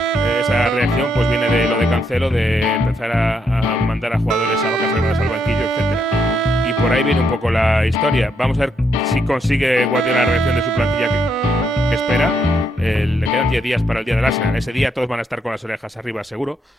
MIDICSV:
0, 0, Header, 1, 5, 480
1, 0, Start_track
1, 0, Key_signature, 1, "minor"
1, 0, Tempo, 665188
1, 1660, Time_signature, 4, 2, 24, 8
1, 10721, End_track
2, 0, Start_track
2, 0, Title_t, "Tenor saxophone"
2, 0, Program_c, 0, 66
2, 0, Note_on_c, 0, 64, 111
2, 106, Note_on_c, 0, 62, 106
2, 117, Note_off_c, 0, 64, 0
2, 465, Note_off_c, 0, 62, 0
2, 469, Note_on_c, 0, 59, 89
2, 553, Note_off_c, 0, 59, 0
2, 656, Note_on_c, 0, 64, 71
2, 710, Note_on_c, 0, 62, 92
2, 721, Note_off_c, 0, 64, 0
2, 1424, Note_off_c, 0, 62, 0
2, 3108, Note_on_c, 0, 69, 117
2, 3338, Note_on_c, 0, 67, 112
2, 3348, Note_off_c, 0, 69, 0
2, 3556, Note_on_c, 0, 69, 94
2, 3567, Note_off_c, 0, 67, 0
2, 3618, Note_on_c, 0, 67, 93
2, 3628, Note_off_c, 0, 69, 0
2, 3692, Note_on_c, 0, 64, 87
2, 3702, Note_off_c, 0, 67, 0
2, 3745, Note_on_c, 0, 67, 94
2, 3756, Note_off_c, 0, 64, 0
2, 3808, Note_on_c, 0, 62, 97
2, 3819, Note_off_c, 0, 67, 0
2, 4285, Note_on_c, 0, 64, 103
2, 4295, Note_off_c, 0, 62, 0
2, 5248, Note_off_c, 0, 64, 0
2, 7181, Note_on_c, 0, 64, 109
2, 7781, Note_on_c, 0, 62, 96
2, 7792, Note_off_c, 0, 64, 0
2, 8143, Note_on_c, 0, 59, 89
2, 8153, Note_off_c, 0, 62, 0
2, 8386, Note_on_c, 0, 62, 92
2, 8397, Note_off_c, 0, 59, 0
2, 9101, Note_off_c, 0, 62, 0
2, 10721, End_track
3, 0, Start_track
3, 0, Title_t, "Clean electric guitar"
3, 0, Program_c, 1, 27
3, 576, Note_on_c, 1, 67, 85
3, 583, Note_on_c, 1, 62, 79
3, 590, Note_on_c, 1, 57, 74
3, 724, Note_off_c, 1, 67, 0
3, 727, Note_off_c, 1, 62, 0
3, 730, Note_off_c, 1, 57, 0
3, 1066, Note_on_c, 1, 67, 82
3, 1070, Note_on_c, 1, 62, 79
3, 1080, Note_on_c, 1, 57, 64
3, 1168, Note_off_c, 1, 57, 0
3, 1176, Note_off_c, 1, 62, 0
3, 1177, Note_on_c, 1, 57, 73
3, 1185, Note_off_c, 1, 67, 0
3, 1185, Note_on_c, 1, 62, 77
3, 1194, Note_on_c, 1, 67, 69
3, 1281, Note_off_c, 1, 67, 0
3, 1290, Note_on_c, 1, 67, 73
3, 1291, Note_off_c, 1, 57, 0
3, 1291, Note_off_c, 1, 62, 0
3, 1299, Note_on_c, 1, 62, 57
3, 1303, Note_on_c, 1, 57, 62
3, 1438, Note_off_c, 1, 67, 0
3, 1443, Note_off_c, 1, 62, 0
3, 1445, Note_off_c, 1, 57, 0
3, 1891, Note_on_c, 1, 57, 95
3, 1897, Note_on_c, 1, 62, 99
3, 1906, Note_on_c, 1, 69, 103
3, 2038, Note_off_c, 1, 57, 0
3, 2041, Note_off_c, 1, 62, 0
3, 2046, Note_off_c, 1, 69, 0
3, 2618, Note_on_c, 1, 57, 88
3, 2622, Note_on_c, 1, 62, 95
3, 2631, Note_on_c, 1, 67, 103
3, 2760, Note_off_c, 1, 57, 0
3, 2762, Note_off_c, 1, 62, 0
3, 2767, Note_off_c, 1, 67, 0
3, 3213, Note_on_c, 1, 67, 82
3, 3221, Note_on_c, 1, 62, 67
3, 3226, Note_on_c, 1, 57, 66
3, 3357, Note_off_c, 1, 67, 0
3, 3362, Note_off_c, 1, 62, 0
3, 3364, Note_off_c, 1, 57, 0
3, 3453, Note_on_c, 1, 67, 73
3, 3458, Note_on_c, 1, 62, 60
3, 3464, Note_on_c, 1, 57, 60
3, 3566, Note_off_c, 1, 67, 0
3, 3569, Note_off_c, 1, 62, 0
3, 3571, Note_off_c, 1, 57, 0
3, 4413, Note_on_c, 1, 67, 81
3, 4416, Note_on_c, 1, 62, 77
3, 4428, Note_on_c, 1, 57, 73
3, 4557, Note_off_c, 1, 67, 0
3, 4558, Note_off_c, 1, 62, 0
3, 4564, Note_off_c, 1, 57, 0
3, 4886, Note_on_c, 1, 67, 76
3, 4892, Note_on_c, 1, 62, 71
3, 4900, Note_on_c, 1, 57, 62
3, 4997, Note_off_c, 1, 57, 0
3, 5001, Note_off_c, 1, 62, 0
3, 5005, Note_on_c, 1, 57, 61
3, 5009, Note_off_c, 1, 67, 0
3, 5010, Note_on_c, 1, 62, 61
3, 5018, Note_on_c, 1, 67, 70
3, 5118, Note_off_c, 1, 67, 0
3, 5121, Note_off_c, 1, 57, 0
3, 5124, Note_off_c, 1, 62, 0
3, 5126, Note_on_c, 1, 67, 87
3, 5137, Note_on_c, 1, 62, 79
3, 5142, Note_on_c, 1, 57, 64
3, 5274, Note_off_c, 1, 67, 0
3, 5279, Note_off_c, 1, 62, 0
3, 5282, Note_off_c, 1, 57, 0
3, 5728, Note_on_c, 1, 57, 82
3, 5736, Note_on_c, 1, 62, 94
3, 5743, Note_on_c, 1, 69, 107
3, 5873, Note_off_c, 1, 57, 0
3, 5877, Note_off_c, 1, 62, 0
3, 5881, Note_off_c, 1, 69, 0
3, 6447, Note_on_c, 1, 57, 93
3, 6453, Note_on_c, 1, 62, 107
3, 6459, Note_on_c, 1, 67, 101
3, 6593, Note_off_c, 1, 57, 0
3, 6596, Note_off_c, 1, 62, 0
3, 6599, Note_off_c, 1, 67, 0
3, 7047, Note_on_c, 1, 67, 70
3, 7058, Note_on_c, 1, 62, 69
3, 7059, Note_on_c, 1, 57, 62
3, 7193, Note_off_c, 1, 67, 0
3, 7198, Note_off_c, 1, 62, 0
3, 7199, Note_off_c, 1, 57, 0
3, 7284, Note_on_c, 1, 67, 74
3, 7295, Note_on_c, 1, 62, 66
3, 7297, Note_on_c, 1, 57, 56
3, 7400, Note_off_c, 1, 67, 0
3, 7406, Note_off_c, 1, 62, 0
3, 7407, Note_off_c, 1, 57, 0
3, 8251, Note_on_c, 1, 67, 79
3, 8258, Note_on_c, 1, 62, 69
3, 8261, Note_on_c, 1, 57, 63
3, 8396, Note_off_c, 1, 67, 0
3, 8399, Note_off_c, 1, 62, 0
3, 8400, Note_off_c, 1, 57, 0
3, 8727, Note_on_c, 1, 67, 82
3, 8732, Note_on_c, 1, 62, 87
3, 8736, Note_on_c, 1, 57, 64
3, 8848, Note_off_c, 1, 57, 0
3, 8857, Note_on_c, 1, 57, 68
3, 8859, Note_off_c, 1, 62, 0
3, 8862, Note_off_c, 1, 67, 0
3, 8867, Note_on_c, 1, 62, 73
3, 8871, Note_on_c, 1, 67, 82
3, 8961, Note_off_c, 1, 67, 0
3, 8967, Note_off_c, 1, 62, 0
3, 8968, Note_off_c, 1, 57, 0
3, 8970, Note_on_c, 1, 67, 81
3, 8976, Note_on_c, 1, 62, 72
3, 8980, Note_on_c, 1, 57, 75
3, 9116, Note_off_c, 1, 67, 0
3, 9119, Note_off_c, 1, 62, 0
3, 9121, Note_off_c, 1, 57, 0
3, 9569, Note_on_c, 1, 57, 85
3, 9578, Note_on_c, 1, 62, 92
3, 9579, Note_on_c, 1, 69, 92
3, 9716, Note_off_c, 1, 57, 0
3, 9720, Note_off_c, 1, 62, 0
3, 9721, Note_off_c, 1, 69, 0
3, 10294, Note_on_c, 1, 57, 83
3, 10302, Note_on_c, 1, 62, 91
3, 10309, Note_on_c, 1, 67, 104
3, 10440, Note_off_c, 1, 57, 0
3, 10444, Note_off_c, 1, 62, 0
3, 10447, Note_off_c, 1, 67, 0
3, 10721, End_track
4, 0, Start_track
4, 0, Title_t, "Fingered electric bass"
4, 0, Program_c, 2, 33
4, 105, Note_on_c, 2, 31, 101
4, 209, Note_off_c, 2, 31, 0
4, 346, Note_on_c, 2, 31, 96
4, 449, Note_off_c, 2, 31, 0
4, 591, Note_on_c, 2, 33, 83
4, 692, Note_off_c, 2, 33, 0
4, 831, Note_on_c, 2, 35, 102
4, 932, Note_off_c, 2, 35, 0
4, 1073, Note_on_c, 2, 33, 94
4, 1172, Note_off_c, 2, 33, 0
4, 1307, Note_on_c, 2, 40, 93
4, 1408, Note_off_c, 2, 40, 0
4, 1543, Note_on_c, 2, 29, 86
4, 1646, Note_off_c, 2, 29, 0
4, 1662, Note_on_c, 2, 28, 114
4, 1869, Note_off_c, 2, 28, 0
4, 2023, Note_on_c, 2, 35, 90
4, 2125, Note_off_c, 2, 35, 0
4, 2262, Note_on_c, 2, 33, 113
4, 2365, Note_off_c, 2, 33, 0
4, 2501, Note_on_c, 2, 35, 94
4, 2604, Note_off_c, 2, 35, 0
4, 2745, Note_on_c, 2, 33, 109
4, 2845, Note_off_c, 2, 33, 0
4, 2984, Note_on_c, 2, 33, 87
4, 3085, Note_off_c, 2, 33, 0
4, 3582, Note_on_c, 2, 28, 117
4, 3787, Note_off_c, 2, 28, 0
4, 3938, Note_on_c, 2, 31, 106
4, 4041, Note_off_c, 2, 31, 0
4, 4181, Note_on_c, 2, 31, 98
4, 4282, Note_off_c, 2, 31, 0
4, 4420, Note_on_c, 2, 33, 103
4, 4521, Note_off_c, 2, 33, 0
4, 4657, Note_on_c, 2, 35, 97
4, 4760, Note_off_c, 2, 35, 0
4, 4894, Note_on_c, 2, 33, 82
4, 4998, Note_off_c, 2, 33, 0
4, 5133, Note_on_c, 2, 40, 100
4, 5237, Note_off_c, 2, 40, 0
4, 5373, Note_on_c, 2, 29, 87
4, 5477, Note_off_c, 2, 29, 0
4, 5497, Note_on_c, 2, 28, 104
4, 5703, Note_off_c, 2, 28, 0
4, 5855, Note_on_c, 2, 35, 83
4, 5958, Note_off_c, 2, 35, 0
4, 6089, Note_on_c, 2, 33, 108
4, 6194, Note_off_c, 2, 33, 0
4, 6339, Note_on_c, 2, 35, 91
4, 6441, Note_off_c, 2, 35, 0
4, 6575, Note_on_c, 2, 33, 105
4, 6678, Note_off_c, 2, 33, 0
4, 6812, Note_on_c, 2, 33, 94
4, 6916, Note_off_c, 2, 33, 0
4, 7409, Note_on_c, 2, 28, 114
4, 7619, Note_off_c, 2, 28, 0
4, 7771, Note_on_c, 2, 31, 100
4, 7876, Note_off_c, 2, 31, 0
4, 8011, Note_on_c, 2, 31, 95
4, 8116, Note_off_c, 2, 31, 0
4, 8253, Note_on_c, 2, 33, 92
4, 8357, Note_off_c, 2, 33, 0
4, 8488, Note_on_c, 2, 35, 100
4, 8595, Note_off_c, 2, 35, 0
4, 8731, Note_on_c, 2, 33, 95
4, 8837, Note_off_c, 2, 33, 0
4, 8976, Note_on_c, 2, 40, 94
4, 9080, Note_off_c, 2, 40, 0
4, 9219, Note_on_c, 2, 29, 98
4, 9322, Note_off_c, 2, 29, 0
4, 9343, Note_on_c, 2, 28, 116
4, 9549, Note_off_c, 2, 28, 0
4, 9696, Note_on_c, 2, 35, 87
4, 9801, Note_off_c, 2, 35, 0
4, 9932, Note_on_c, 2, 33, 106
4, 10039, Note_off_c, 2, 33, 0
4, 10180, Note_on_c, 2, 35, 86
4, 10284, Note_off_c, 2, 35, 0
4, 10423, Note_on_c, 2, 33, 109
4, 10526, Note_off_c, 2, 33, 0
4, 10664, Note_on_c, 2, 33, 87
4, 10721, Note_off_c, 2, 33, 0
4, 10721, End_track
5, 0, Start_track
5, 0, Title_t, "Muted fingered electric bass strokes"
5, 229, Note_on_c, 9, 29, 50
5, 301, Note_off_c, 9, 29, 0
5, 2138, Note_on_c, 9, 29, 48
5, 2210, Note_off_c, 9, 29, 0
5, 4062, Note_on_c, 9, 29, 46
5, 4134, Note_off_c, 9, 29, 0
5, 5974, Note_on_c, 9, 29, 47
5, 6046, Note_off_c, 9, 29, 0
5, 7897, Note_on_c, 9, 29, 46
5, 7969, Note_off_c, 9, 29, 0
5, 9814, Note_on_c, 9, 29, 49
5, 9886, Note_off_c, 9, 29, 0
5, 10721, End_track
0, 0, End_of_file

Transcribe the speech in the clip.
eh, esa reacción pues viene de lo de Cancelo, de empezar a, mandar a jugadores a vacas sagradas al banquillo, etcétera. Y por ahí viene un poco la historia. Vamos a ver si consigue Guardiola la reacción de su plantilla que espera eh, le quedan 10 días para el día del Arsenal. Ese día todos van a estar con las orejas arriba, seguro.